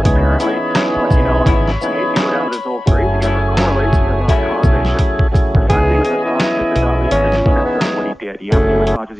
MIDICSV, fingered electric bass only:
0, 0, Header, 1, 3, 480
1, 0, Start_track
1, 0, Key_signature, 4, "minor"
1, 0, Tempo, 705882
1, 35, Time_signature, 4, 2, 24, 8
1, 6097, End_track
2, 0, Start_track
2, 0, Title_t, "Fingered electric bass"
2, 0, Program_c, 0, 33
2, 36, Note_on_c, 0, 37, 109
2, 234, Note_off_c, 0, 37, 0
2, 753, Note_on_c, 0, 35, 86
2, 952, Note_off_c, 0, 35, 0
2, 994, Note_on_c, 0, 32, 93
2, 1193, Note_off_c, 0, 32, 0
2, 1956, Note_on_c, 0, 30, 107
2, 2888, Note_off_c, 0, 30, 0
2, 3153, Note_on_c, 0, 35, 92
2, 3352, Note_off_c, 0, 35, 0
2, 3772, Note_on_c, 0, 32, 93
2, 3857, Note_off_c, 0, 32, 0
2, 3876, Note_on_c, 0, 37, 105
2, 4074, Note_off_c, 0, 37, 0
2, 4596, Note_on_c, 0, 35, 83
2, 4794, Note_off_c, 0, 35, 0
2, 4836, Note_on_c, 0, 32, 90
2, 5034, Note_off_c, 0, 32, 0
2, 5796, Note_on_c, 0, 30, 103
2, 6097, Note_off_c, 0, 30, 0
2, 6097, End_track
3, 0, Start_track
3, 0, Title_t, "Muted fingered electric bass strokes"
3, 654, Note_on_c, 9, 29, 50
3, 722, Note_off_c, 9, 29, 0
3, 4493, Note_on_c, 9, 29, 48
3, 4561, Note_off_c, 9, 29, 0
3, 6097, End_track
0, 0, End_of_file